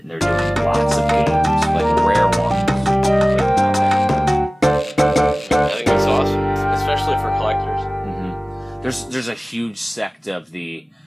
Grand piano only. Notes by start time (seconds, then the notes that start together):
0.21 F3 F4 F5
0.57 A#3 A#4 D5
0.75 A#3 A#4 D5
1.10 A#3 A#4 D5
1.45 G3 G4 G5
1.79 A#3 A#4 D5
2.16 A#3 A#4 D5
2.50 G3 G4 G5
2.87 G3 G4 G5
3.04 G3 G4 G5
3.40 A#3 A#4 C5
3.57 A#3 A#4 C5
3.93 A#3 A#4 C5
4.27 F#3 F#4 F#5
4.63 A4 C5 D5
4.99 A4 C5 D5
5.17 A4 C5 D5
5.52 A4 C5 D5
5.87 G3 D4 F4 G4 A4 A#4